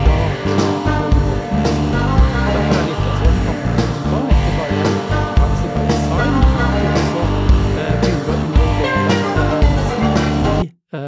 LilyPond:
<<
  \new Staff \with { instrumentName = "Sitar" } { \time 4/4 \key g \minor \tempo 4 = 113 r4. d'2 bes16 c'16~ | c'16 bes16 g2. r8 | r4. d'2 bes16 c'16~ | c'16 bes16 g2. r8 |
r8 c''8 bes'16 g'16 f'16 d'16 cis'16 c'16 bes16 g16 f8 <d g>8 | }
  \new Staff \with { instrumentName = "Overdriven electric guitar" } { \clef bass \time 4/4 \key g \minor <g, d g bes d' g'>1 | <g, d g bes d' g'>1 | <g, d g bes d' g'>1 | <g, d g bes d' g'>1 |
<g, d g bes d' g'>1 | }
  \new Staff \with { instrumentName = "Picked electric bass" } { \clef bass \time 4/4 \key g \minor g,,8 r16 g,8 r16 g,,16 r16 g,,8 r16 d,8. g,,8 | c,8. d,8 r16 g,,8 g,,8 r16 bes,,8 r16 d,16 r16 | g,,8 r16 g,8 r16 g,,16 r16 g,,8 r16 d,8. g,,8 | c,8. d,8 r16 g,,8 g,,8 r16 bes,,8 r16 d,16 r16 |
g,,8 r16 g,8 r16 g,,16 r16 g,,8 r16 d,8. g,,8 | }
  \new DrumStaff \with { instrumentName = "Drums" } \drummode { \time 4/4 <hho bd>8. sn16 <hho sn>4 <hho bd>4 <hho sn>4 | <hho bd>4 <hho sn>4 <hho bd>4 <hho sn>16 sn8. | <hho bd>4 <hho sn>4 <hho bd>4 <hho sn>16 sn8. | <hho bd>4 <hho sn>4 <hho bd>4 <hho sn>4 |
<hho bd>4 <hho sn>4 <hho bd>4 <hho sn>4 | }
>>